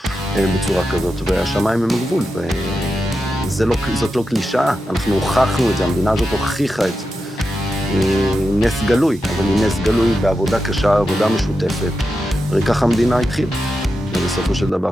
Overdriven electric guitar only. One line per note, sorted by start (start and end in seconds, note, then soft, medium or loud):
0.06 0.66 G2 loud
0.66 0.96 C3 loud
0.98 1.22 G2 medium
1.27 1.57 C#3 loud
2.50 3.11 G2 loud
3.11 3.41 C3 loud
3.43 3.67 G2 medium
3.73 4.03 C#3 loud
4.96 5.56 G2 medium
5.56 5.86 C3 loud
5.87 6.12 G2 medium
6.17 6.47 C#3 loud
7.39 8.00 G2 loud
8.01 8.31 C3 loud
8.32 8.56 G2 medium
8.62 8.92 C#3 loud
9.24 9.84 F2 loud
9.85 10.14 G2 medium
9.85 10.14 D3 medium
9.85 10.14 G3 medium
10.15 10.43 G2 medium
10.15 10.43 D3 medium
10.46 10.74 G2 medium
10.46 10.74 D3 medium
10.76 11.04 G2 medium
10.76 11.04 D3 medium
11.07 11.36 G2 medium
11.07 11.36 D3 medium
11.07 11.37 G3 loud
11.37 11.65 G2 medium
11.37 11.66 D3 medium
11.69 11.96 G2 medium
11.69 11.97 D3 medium
11.99 12.28 G2 medium
11.99 12.29 D3 medium
11.99 12.29 G3 loud
12.30 12.58 G2 medium
12.30 12.58 D3 medium
12.61 12.88 G2 medium
12.61 12.89 D3 medium
12.90 13.19 G2 medium
12.90 13.19 D3 medium
13.21 13.49 G2 medium
13.21 13.49 D3 medium
13.52 13.81 C3 loud
13.52 13.81 G3 loud
13.52 13.81 C4 loud
13.83 14.11 C3 medium
13.83 14.11 G3 medium
14.14 14.43 F2 medium
14.14 14.43 C3 medium
14.14 14.43 F3 loud
14.45 14.70 F2 medium
14.45 14.70 C3 medium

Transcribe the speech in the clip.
אה, בצורה כזאת, והשמיים הם הגבול, וזאת לא קלישאה, אנחנו הוכחנו את זה, המדינה הזאת הוכיחה את זה. היא נס גלוי, אבל היא נס גלוי בעבודה קשה, עבודה משותפת, הרי ככה המדינה התחילה. ובסופו של דבר,